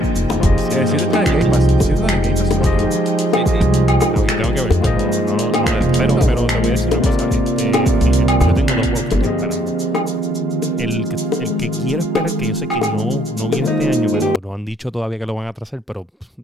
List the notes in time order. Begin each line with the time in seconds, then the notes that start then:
Already playing: F3 A#3 D#4 F4 G#4 C5 D#5 G5
0.03 kick, cabasa
0.16 F1, cabasa
0.30 F1, high bongo, cabasa
0.40 F1 F3 G#3 F4 G4 G5, kick, closed hi-hat, cabasa
0.45 G#4 D#5
0.58 closed hi-hat, cabasa
0.71 cabasa
0.86 cabasa
0.99 closed hi-hat, cabasa
1.13 closed hi-hat, high bongo, cabasa, low woodblock
1.23 F3 F4 G4, finger snap, kick, cabasa
1.27 G#4 D#5
1.41 C2, closed hi-hat, cabasa
1.53 closed hi-hat, cabasa
1.69 closed hi-hat, cabasa
1.80 F1, kick, high bongo, cabasa
1.96 cabasa
2.09 finger snap, closed hi-hat, cabasa
2.24 closed hi-hat, cabasa
2.36 cabasa
2.51 closed hi-hat, high bongo, cabasa
2.60 F3 F4 G4, kick, closed hi-hat, cabasa
2.65 G#4 D#5
2.79 closed hi-hat, cabasa
2.91 cabasa
3.06 closed hi-hat, cabasa
3.19 closed hi-hat, cabasa
3.33 closed hi-hat, high bongo, cabasa, low woodblock
3.43 F3 F4 G4, kick, cabasa
3.47 G#4 D#5
3.61 C2, closed hi-hat, cabasa
3.74 closed hi-hat, cabasa
3.88 closed hi-hat, cabasa, low woodblock
4.01 high bongo, cabasa, low woodblock
4.16 kick, cabasa
4.29 finger snap, closed hi-hat, cabasa
4.44 kick, closed hi-hat, cabasa
4.57 cabasa
4.71 F2, closed hi-hat, high bongo, cabasa
4.81 A#1 D#3 A#3 F4 G#4, kick, closed hi-hat, cabasa
4.86 C5 D#5
4.99 closed hi-hat, cabasa
5.12 cabasa
5.27 cabasa
5.39 closed hi-hat, cabasa
5.54 closed hi-hat, high bongo, cabasa, low woodblock
5.63 A#3 F4 G#4, finger snap, kick
5.67 C5 D#5, cabasa
5.81 F1, closed hi-hat, cabasa
5.94 closed hi-hat, cabasa
6.09 closed hi-hat, cabasa
6.21 A#1, kick, high bongo, cabasa
6.37 cabasa
6.49 finger snap, closed hi-hat, cabasa
6.64 closed hi-hat, cabasa
6.76 cabasa
6.91 closed hi-hat, high bongo, cabasa
7.00 C3 C4 F4, kick, closed hi-hat, cabasa
7.05 D3 A#4 D5
7.19 closed hi-hat, cabasa
7.31 kick, cabasa
7.46 closed hi-hat, cabasa
7.58 closed hi-hat, cabasa
7.73 closed hi-hat, high bongo, cabasa, low woodblock
7.83 C3 C4 F4, kick, cabasa
7.88 A#4 D5
8.01 C2, closed hi-hat, cabasa
8.13 closed hi-hat, cabasa
8.28 closed hi-hat, cabasa, low woodblock
8.41 F2, high bongo, cabasa, low woodblock
8.56 kick, cabasa
8.68 finger snap, closed hi-hat, cabasa
8.83 kick, closed hi-hat, cabasa
8.96 cabasa
9.11 G1, closed hi-hat, high bongo, cabasa
9.21 D#3 F3 G#3 C4 F4 G4, cabasa
9.25 G#4 D#5
9.39 cabasa
9.51 cabasa
9.67 cabasa
9.79 cabasa
9.95 high bongo, cabasa, low woodblock
10.07 cabasa
10.23 cabasa
10.35 cabasa
10.50 cabasa
10.62 high bongo, cabasa
10.78 cabasa
10.91 cabasa
11.05 cabasa
11.18 cabasa
11.32 high bongo, cabasa
11.46 cabasa
11.61 cabasa
11.73 cabasa
11.88 cabasa
12.00 cabasa
12.15 high bongo, cabasa, low woodblock
12.28 cabasa
12.43 cabasa
12.55 cabasa
12.70 cabasa, low woodblock
12.81 high bongo, cabasa, low woodblock
12.98 cabasa
13.11 cabasa
13.25 cabasa
13.38 cabasa
13.52 high bongo, cabasa
13.62 G#3 A#3 F4, cabasa
13.66 D#4 C5 D#5
13.81 cabasa
13.93 cabasa
14.08 cabasa
14.14 G#4
14.20 G4, cabasa